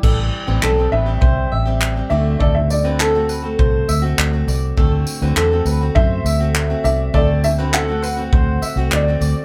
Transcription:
<<
  \new Staff \with { instrumentName = "Upright piano" } { \time 4/4 \key d \mixolydian \tempo 4 = 101 r4 a'8 e''2 e''8 | d''16 e''16 d''8 a'4. r4. | r4 a'4 e''4. e''8 | d''8 e''8 fis''2 d''4 | }
  \new Staff \with { instrumentName = "Mandolin" } { \time 4/4 \key d \mixolydian a'16 r8 b'16 a'8 b'16 r16 c''8 e''16 r8. d''16 r16 | a'16 r8 b'16 a'8 b'16 r16 c''8 e''16 r8. d''16 r16 | a'16 r8 b'16 a'8 b'16 r16 c''8 e''16 r8. d''16 r16 | a'16 r8 b'16 a'8 b'16 r16 c''8 e''16 r8. d''16 r16 | }
  \new Staff \with { instrumentName = "Steel-string acoustic guitar" } { \time 4/4 \key d \mixolydian <e g c' g'>8. <a, e g c' g'>8 <g c' g'>8 <g c' g'>4 <g c' g'>8 <g c' g'>16 <d a c' fis'>8~ | <d a c' fis'>8. <d a c' fis'>8 <a c' fis'>8 <a c' fis'>4 <a c' fis'>8 <a c' fis'>8. | <d a c' fis'>8. <d a c' fis'>8 <a c' fis'>8 <a c' fis'>4 <a c' fis'>8 <a c' fis'>8. | <d a c' fis'>8. <d a c' fis'>8 <a c' fis'>8 <a c' fis'>4 <a c' fis'>8 <a c' fis'>8. | }
  \new Staff \with { instrumentName = "Fingered electric bass" } { \clef bass \time 4/4 \key d \mixolydian a,,8 r16 a,,16 b,,8 a,,8 c,8 a,,4 d,8 | d,2 c,8 d,8 d,8 c,8 | d,8 r16 d,16 e,8 d,8 fis,8 d,4 c,8 | d,2 d,8 r16 c,16 d,8 d,16 r16 | }
  \new DrumStaff \with { instrumentName = "Drums" } \drummode { \time 4/4 <cymc bd>4 hc4 bd4 hc4 | bd8 tamb8 hc8 tamb8 bd8 tamb8 hc8 tamb8 | bd8 tamb8 hc8 tamb8 bd8 tamb8 hc8 tamb8 | bd8 tamb8 hc8 tamb8 bd8 tamb8 hc8 tamb8 | }
>>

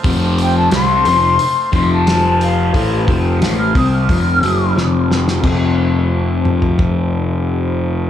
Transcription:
<<
  \new Staff \with { instrumentName = "Flute" } { \time 4/4 \tempo 4 = 89 r8 g''16 a''16 c'''4. c'''16 a''8. f''8 | r4 r16 f'''16 ees'''16 f'''16 f'''4 r4 | r1 | }
  \new Staff \with { instrumentName = "Transistor combo organ" } { \time 4/4 <a c' ees' c'' f''>1~ | <a c' ees' c'' f''>1 | <a c' ees' f' c''>1 | }
  \new Staff \with { instrumentName = "Distorted electric guitar" } { \clef bass \time 4/4 <f, c f>4 <c g c'>8 <f, c>8 r8 <f, c f>4. | <a, e a>8 <f, c f>8 <a, e a>8 <c g c'>8 <f, c f>8 <ges, des ges>8 <f, c f>4 | <f, c f>1 | }
  \new Staff \with { instrumentName = "Picked electric bass" } { \clef bass \time 4/4 f,,4 c,8 f,,8 r8 f,,4. | a,,8 f,,8 a,,8 c,8 f,,8 ges,,8 f,,4 | f,,1 | }
  \new DrumStaff \with { instrumentName = "Drums" } \drummode { \time 4/4 <hho bd>8 hho8 <hho sn>8 hho8 hho8 <hho bd>8 <hho sn>8 hho8 | <hho bd>8 <hho bd>8 <hho sn>8 <hho bd>8 <hho bd>8 hho8 sn8 sn16 sn16 | <cymc bd>4 r8 toml16 tomfh16 bd4 r4 | }
>>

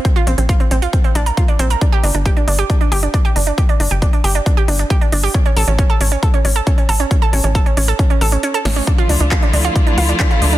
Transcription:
<<
  \new Staff \with { instrumentName = "Synth arpeggio sound" } { \time 4/4 \key g \dorian \tempo 4 = 136 c'16 f'16 c'16 c'16 f'16 c'16 c'16 f'16 c'16 c'16 d'16 bes'16 f'16 d'16 c'16 bes'16 | d'16 g'16 d'16 d'16 g'16 d'16 d'16 g'16 d'16 d'16 g'16 d'16 d'16 g'16 d'16 d'16 | g'16 d'16 d'16 g'16 d'16 d'16 g'16 d'16 d'16 g'16 d'16 d'16 g'16 d'16 d'16 g'16 | cis'16 cis'16 a'16 cis'16 cis'16 a'16 cis'16 cis'16 a'16 cis'16 cis'16 a'16 cis'16 cis'16 a'16 cis'16 |
cis'16 a'16 cis'16 cis'16 a'16 cis'16 cis'16 a'16 cis'16 cis'16 a'16 cis'16 cis'16 a'16 cis'16 cis'16 | d'16 f'16 d'16 d'16 f'16 d'16 d'16 f'16 d'16 d'16 f'16 d'16 d'16 f'16 d'16 d'16 | }
  \new Staff \with { instrumentName = "String section" } { \time 4/4 \key g \dorian r1 | r1 | r1 | r1 |
r1 | <d f a e' f'>1 | }
  \new Staff \with { instrumentName = "Analog synth bass" } { \clef bass \time 4/4 \key g \dorian r8 bes,,16 bes,,16 r8 bes,,16 r8. bes,,16 r8. bes,,16 r16 | r8 g,,16 g,,16 r8 g,,16 r8. g,,16 r8. g,,16 r16 | r8 g,,16 g,,16 r8 g,,16 r8. g,,16 r8. g,,16 r16 | r8 a,,16 a,,16 r8 a,,16 r8. a,,16 r8. a,,16 r16 |
r8 a,,16 a,,16 r8 a,,16 r8. a,,16 r8. a,,16 r16 | r8 d,16 d,16 r8 d,16 r8. d,16 r8. d,16 r16 | }
  \new DrumStaff \with { instrumentName = "Drums" } \drummode { \time 4/4 <hh bd>16 hh16 hh16 hh16 <hh bd>16 hh16 hh16 hh16 <hh bd>16 hh16 hh16 hh16 <hh bd>16 hh16 hh16 hh16 | <hh bd>16 hh16 hho16 hh16 <hh bd>16 hh16 hho16 hh16 <hh bd>16 hh16 hho16 hh16 <hh bd>16 hh16 hho16 hh16 | <hh bd>16 hh16 hho16 hh16 <hh bd>16 hh16 hho16 hh16 <hh bd>16 hh16 hho16 hh16 <hh bd>16 hh16 hho16 hho16 | <hh bd>16 hh16 hho16 hh16 <hh bd>16 hh16 hho16 hh16 <hh bd>16 hh16 hho16 hh16 <hh bd>16 hh16 hho16 hh16 |
<hh bd>16 hh16 hho16 hh16 <hh bd>16 hh16 hho16 hh16 <hh bd>16 hh16 hho16 hh16 hh16 hh16 <hho sn>16 hho16 | <hh bd>16 hh16 hho16 hh16 <hc hh bd>16 hh16 hho16 hh16 <hh bd>16 hh16 hho16 hh16 <hc hh bd>16 hh16 hho16 hh16 | }
>>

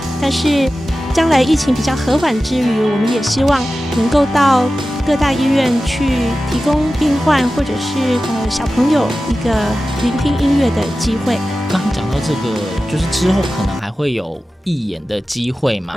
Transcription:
<<
  \new Staff \with { instrumentName = "Harmonium" } { \time 4/4 \key g \major \tempo 4 = 139 r1 | r1 | <b e' g' b'>4. <b d' g' b'>2~ <b d' g' b'>8 | <cis' e' a' b'>2 <c' e' g' c''>2 |
<b e' g' b'>4. <b d' g' b'>2~ <b d' g' b'>8 | <cis' e' a' b'>2 <c' e' g' c''>2 | <b e' g' b'>4. <b d' g' b'>2~ <b d' g' b'>8 | <cis' e' a' b'>2 <c' e' g' c''>2 | }
  \new Staff \with { instrumentName = "Clean electric guitar" } { \time 4/4 \key g \major <e, b, e g b g'>2 <e, b, e g b g'>8 <e, b, e g b g'>4 <d a d' fis'>8~ | <d a d' fis'>2 <d a d' fis'>8 <d a d' fis'>4 r8 | <e, b, e g b g'>8 <e g b g'>8 <e, b, e g b g'>8 <g, d g b d' g'>8 <g b d' g'>8 <g, d g b d' g'>8 <g b d' g'>8 <g b d' g'>8 | <a, e b cis' e'>8 <b cis' e'>8 <a, e b cis' e'>8 <b cis' e'>8 <c e g c' e'>8 <c e g c' e'>8 <e g c' e'>8 <g c' e'>8 |
<e, b, e g b e'>8 <e g b e'>8 <e, b, e g b e'>8 <g, d g b d' g'>8 <g b d' g'>8 <g, d g b d' g'>8 <g b d' g'>8 <g b d' g'>8 | <a, e b cis' e'>8 <b cis' e'>8 <a, e b cis' e'>8 <b cis' e'>8 <c e g c' e'>8 <c e g c' e'>8 <e g c' e'>8 <g c' e'>8 | <e, b, e g b e'>8 <e g b e'>8 <e, b, e g b e'>8 <g, d g b d' g'>8 <g b d' g'>8 <g, d g b d' g'>8 <g b d' g'>8 <g b d' g'>8 | <a, e b cis' e'>8 <b cis' e'>8 <a, e b cis' e'>8 <b cis' e'>8 <c e g c' e'>8 <c e g c' e'>8 <e g c' e'>8 <g c' e'>8 | }
  \new Staff \with { instrumentName = "Twelve-string acoustic guitar" } { \time 4/4 \key g \major <e, b, e g b g'>8 <e g b g'>8 <e g b g'>8 <e g b g'>8 <e, b, e g b g'>4 <e g b g'>8 <a d' fis'>8 | <d a d' fis'>8 <a d' fis'>8 <d a d' fis'>8 <a d' fis'>8 <d a d' fis'>4 <d a d' fis'>4 | <e, b, e g b g'>8 <e g b g'>8 <e, b, e g b g'>8 <g b d' g'>8 <g b d' g'>8 <g b d' g'>8 <g, d g b d' g'>4 | <a, e b cis' e'>8 <b cis' e'>8 <a, e b cis' e'>8 <b cis' e'>8 <e g c' e'>8 <g c' e'>8 <c e g c' e'>4 |
<e, b, e g b e'>8 <e g b e'>8 <e, b, e g b e'>8 <g b d' g'>8 <g b d' g'>8 <g b d' g'>8 <g, d g b d' g'>4 | <a, e b cis' e'>8 <b cis' e'>8 <a, e b cis' e'>8 <b cis' e'>8 <e g c' e'>8 <g c' e'>8 <c e g c' e'>4 | <e, b, e g b e'>8 <e g b e'>8 <e, b, e g b e'>8 <g b d' g'>8 <g b d' g'>8 <g b d' g'>8 <g, d g b d' g'>4 | <a, e b cis' e'>8 <b cis' e'>8 <a, e b cis' e'>8 <b cis' e'>8 <e g c' e'>8 <g c' e'>8 <c e g c' e'>4 | }
  \new Staff \with { instrumentName = "Fingered electric bass" } { \clef bass \time 4/4 \key g \major e,4. e,8 e,8 e,4 d,8~ | d,4. d,8 r2 | e,4. g,2 g,8 | a,4. cis,8 c,4. c,16 r16 |
e,4. g,2 g,8 | a,4. cis,8 c,4. c,16 r16 | e,4. g,2 g,8 | a,4. a,8 c,4. b,,16 r16 | }
  \new DrumStaff \with { instrumentName = "Drums" } \drummode { \time 4/4 hho8 hho16 sn16 <hho sn>8 <hho bd>8 <hho bd>8 <hho bd>8 <hho sn>8 <hho bd>8 | hho8 hho16 sn16 <hho sn>8 <hho bd>8 r4 sn8 toml16 tomfh16 | <cymc bd>4 <hho sn>8 bd8 hho4 <hho sn>8 bd8 | <hho bd>4 <hho sn>8 bd8 <hho bd>4 <hho sn>8 bd8 |
<hho bd>4 <hho sn>8 bd8 hho8. sn16 <hho sn>8 <bd sn>8 | <hho bd>4 <hho sn>8 bd8 <hho bd>8. sn16 sn8 toml16 tomfh16 | <hho bd>4 <hho sn>8 bd8 hho4 <hho sn>8 bd8 | <hho bd>4 <hho sn>8 bd8 <hho bd>4 <hho sn>8 bd8 | }
>>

